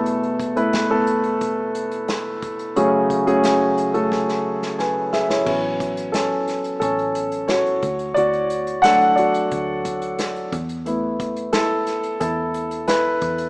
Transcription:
<<
  \new Staff \with { instrumentName = "Grand piano" } { \time 4/4 \key a \major \tempo 4 = 89 << { r1 | r2. <b' gis''>8 <gis' e''>16 <e' cis''>16~ | <e' cis''>16 r8. <cis' a'>4 <cis' a'>4 <fis' cis''>4 | <fis' d''>4 <a' fis''>8 <fis' d''>2 r8 |
r4 <e' a'>4 <e' a'>4 <e' b'>4 | } \\ { <a b e' a'>8 r16 <a b e' b'>8 <a b e' a'>4.~ <a b e' a'>16 r4 | <a cis' fis' gis'>8. <a cis' fis' gis'>4 <a cis' fis' a'>4.~ <a cis' fis' a'>16 r8 | r1 | r1 |
r1 | } >> }
  \new Staff \with { instrumentName = "Grand piano" } { \time 4/4 \key a \major <e, b,>2.~ <e, b,>8 r8 | <fis, cis>1 | <fis b cis'>4. r2 r8 | r4 <fis a d'>8 r2 r8 |
<a b e'>4. r2 r8 | }
  \new Staff \with { instrumentName = "Fingered electric bass" } { \clef bass \time 4/4 \key a \major r1 | r1 | a,,2 a,,4. d,8 | d,2 d,4. e,8~ |
e,2 e,4. e,8 | }
  \new DrumStaff \with { instrumentName = "Drums" } \drummode { \time 4/4 hh16 hh16 <hh bd>16 hh16 <hh sn>8 hh16 hh16 <hh bd>8 hh16 hh16 <hh sn>8 <hh bd>16 hh16 | hh8 <hh bd>16 hh16 <hh sn>8 hh16 hh16 <bd sn>16 sn8 sn16 sn8 sn16 sn16 | <cymc bd>8 <hh bd>16 hh16 <hh sn>8 <hh sn>16 hh16 <hh bd>16 hh16 hh16 hh16 <hh sn>16 hh16 <hh bd>16 hh16 | hh16 hh16 hh16 hh16 <hh sn>16 hh16 hh16 hh16 <hh bd>8 <hh bd>16 hh16 <hh sn>16 hh16 <hh bd>16 hh16 |
hh8 <hh bd>16 hh16 <hh sn>8 <hh sn>16 hh16 <hh bd>8 hh16 hh16 <hh sn>8 <hh bd>16 hh16 | }
>>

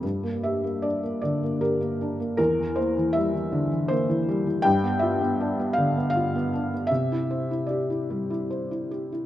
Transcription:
<<
  \new Staff \with { instrumentName = "Felt piano" } { \time 3/4 \key g \dorian \tempo 4 = 78 r8 e''8 d''8 d''8 bes'4 | bes'8 c''8 e''4 c''4 | g''8 e''4 f''8 f''4 | e''4 d''4. r8 | }
  \new Staff \with { instrumentName = "Felt piano" } { \time 3/4 \key g \dorian g,16 bes16 g'16 bes16 d'16 bes16 d16 bes16 g'16 bes16 d'16 bes16 | e,16 e16 bes16 e16 g16 e16 d16 e16 bes16 e16 g16 e16 | g,16 b16 f'16 b16 d'16 b16 d16 b16 f'16 b16 d'16 b16 | c16 e'16 c''16 e'16 g'16 e'16 g16 e'16 c''16 e'16 g'16 e'16 | }
>>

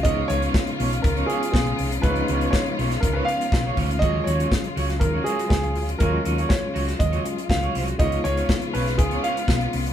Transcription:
<<
  \new Staff \with { instrumentName = "Grand piano" } { \time 4/4 \key des \mixolydian \tempo 4 = 121 ees''8 des''4. bes'8 aes'8 aes'8. r16 | ces''4 des''4 bes'16 ces''16 f''4. | ees''8 des''4. bes'8 aes'8 aes'8. r16 | bes'4 des''4 ees''4 f''8. r16 |
ees''8 des''4 ces''8 aes'8 f''4 r8 | }
  \new Staff \with { instrumentName = "Clean electric guitar" } { \time 4/4 \key des \mixolydian <f' ces'' des''>16 r16 <f' ces'' des''>16 <f' ces'' des''>16 r8 <f' ces'' des''>16 r8 <f' ces'' des''>16 <f' ces'' des''>16 r4 r16 | <f' ces'' des''>16 r16 <f' ces'' des''>16 <f' ces'' des''>16 r8 <f' ces'' des''>16 r8 <f' ces'' des''>16 r8. <f' ces'' des''>16 <f' ces'' des''>16 r16 | <ges' aes' des''>16 r16 <ges' aes' des''>16 <ges' aes' des''>16 r8 <ges' aes' des''>16 r8 <ges' aes' des''>16 <ges' aes' des''>16 r4 r16 | <ges' aes' des''>16 r16 <ges' aes' des''>16 <ges' aes' des''>16 r8 <ges' aes' des''>16 r8 <ges' aes' des''>16 r8. <ges' aes' des''>16 <ges' aes' des''>8 |
<f' ces'' des''>16 r16 <f' ces'' des''>16 <f' ces'' des''>16 r8 <f' ces'' des''>16 r8 <f' ces'' des''>16 <f' ces'' des''>16 r4 r16 | }
  \new Staff \with { instrumentName = "Tine electric piano" } { \time 4/4 \key des \mixolydian <f aes ces' ees'>1 | <f aes ces' d' ees'>1 | <ges aes des' f'>1 | <ges aes des' f'>2~ <ges aes des' f'>8 <ges aes des' f'>4. |
<aes ces' ees' f'>1 | }
  \new Staff \with { instrumentName = "String section" } { \time 4/4 \key des \mixolydian << { <des f'>1~ | <des f'>1~ | <des f'>1~ | <des f'>1 |
f'1 | } \\ { ces'1~ | ces'1 | <ges aes>1~ | <ges aes>1 |
<des ces'>1 | } >> }
  \new Staff \with { instrumentName = "Fingered electric bass" } { \clef bass \time 4/4 \key des \mixolydian des,8 des,8 r8 ces,8 des,8 r8 ces,8 c,8 | des,8 des,8 r8 ces,8 des,8 r8 ces,8 d,8 | ees,8 ees,8 r8 des,8 ees,8 r8 des,8 d,8 | ees,8 ees,8 r8 des,8 ees,8 r8 des,8 c,8 |
des,8 des,8 r8 ces,8 des,8 r8 ces,8 c,8 | }
  \new DrumStaff \with { instrumentName = "Drums" } \drummode { \time 4/4 <hh bd>8 hh16 hh16 <bd sn>16 hh16 hho16 hh16 <hh bd>16 hh16 hh16 hh16 <bd sn>16 hh16 hho16 hh16 | <hh bd>16 hh16 hh16 hh16 <bd sn>16 hh16 hho16 <hh sn>16 <hh bd>8 hh16 hh16 <bd sn>8 <hho bd>16 hh16 | <hh bd>8 hh16 hh16 <bd sn>16 hh16 hho16 <hh sn>16 <hh bd>8 hh16 hh16 <bd sn>16 hh16 hho16 hh16 | <hh bd>8 hh16 hh16 <bd sn>8 hho16 <hh sn>16 <hh bd>16 hh16 hh16 hh16 <bd sn>16 hh16 hho16 hh16 |
<hh bd>16 hh16 hh16 hh16 <bd sn>16 hh16 hho16 <hh sn>16 <hh bd>16 hh16 hh16 hh16 <bd sn>16 hh16 hho16 hh16 | }
>>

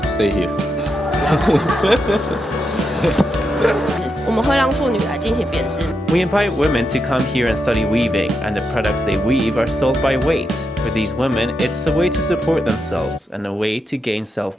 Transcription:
<<
  \new Staff \with { instrumentName = "Soft synth lead" } { \time 4/4 \key d \major \tempo 4 = 109 e''8 d''2. r8 | r4. d''4. fis''4 | e''8 d''2. r8 | r4. d''4. fis''4 |
e''8 d''2. r8 | r4. d''4. fis''4 | }
  \new Staff \with { instrumentName = "Grand piano" } { \time 4/4 \key d \major <e' fis' a' d''>8 <e' fis' a' e''>8 <e' fis' a' d''>8 <e' fis' a' d''>8 <e' fis' a' d''>8 <e' fis' a' d''>8 <e' fis' a' d''>8 <d' fis' b' cis''>8~ | <d' fis' b' cis''>8 <d' fis' b' cis''>8 <d' fis' b' e''>8 <d' fis' b' cis''>8 <d' fis' b' cis''>8 <d' fis' b' e''>8 <d' fis' b' cis''>8 <d' fis' b' d''>8 | <e' fis' g' b'>8 <e' fis' g' cis''>8 <e' fis' g' d''>8 <e' fis' g' d''>8 <e' fis' g' b'>8 <e' fis' g' b'>8 <e' fis' g' a'>8 <e' fis' g' b'>8 | <e' fis' a' d''>8 <e' fis' a' e''>8 <e' fis' a' cis''>8 <e' fis' a' d''>8 <e' fis' a' d''>8 <e' fis' a' d''>8 <e' fis' a' d''>8 <e' fis' a' d''>8 |
<e' fis' a' cis''>8 <e' fis' a' d''>8 <e' fis' a' d''>8 <e' fis' a' d''>8 <e' fis' a' d''>8 <e' fis' a' d''>8 <e' fis' a' cis''>8 <d' fis' b' cis''>8~ | <d' fis' b' cis''>8 <d' fis' b' d''>8 <d' fis' b' e''>8 <d' fis' b' d''>8 <d' fis' b' cis''>8 <d' fis' b' d''>8 <d' fis' b' d''>8 <d' fis' b' cis''>8 | }
  \new Staff \with { instrumentName = "Grand piano" } { \clef bass \time 4/4 \key d \major d4. r2 d8~ | d4 r2. | e4. r2 r8 | d4. r2 r8 |
d4. r2 d8~ | d4 r2. | }
  \new Staff \with { instrumentName = "Picked electric bass" } { \clef bass \time 4/4 \key d \major d,8 d,8 d,8 d,8 d,8 e,8 cis,8 d,8~ | d,8 d,8 d,8 d,8 d,8 d,8 e,8 d,8 | e,8 e,8 e,8 e,8 e,8 fis,8 d,8 cis,8 | d,8 d,8 d,8 d,8 d,8 e,8 cis,8 cis,8 |
d,8 d,8 d,8 d,8 d,8 e,8 cis,8 d,8~ | d,8 d,8 d,8 d,8 d,8 d,8 e,8 cis,8 | }
  \new DrumStaff \with { instrumentName = "Drums" } \drummode { \time 4/4 <hh bd>8 <hh bd>8 <hh sn>8 <hh bd>8 <hh bd>16 hh16 <hh bd>8 <hh sn>8 <hho bd>8 | hh8 <hh sn>8 <hh sn>8 <hh bd>8 <hh bd>8 hh8 <hh sn>8 hho16 hh16 | <hh bd>8 <hh bd sn>8 <hh sn>8 <hh bd>8 <hh bd>8 <hh bd>8 <hh sn>8 hho8 | <hh bd>8 <hh sn>8 <hh sn>8 <hh bd>8 <hh bd>8 hh8 <hh sn>8 hho16 hh16 |
<hh bd>8 <hh bd sn>8 <hh sn>8 <hh bd>8 <hh bd>16 hh16 <hh bd>8 <hh sn>8 <hho bd>16 hh16 | hh8 hh8 <hh sn>8 <hh bd>8 <hh bd>8 hh8 <hh sn>8 hho16 hh16 | }
>>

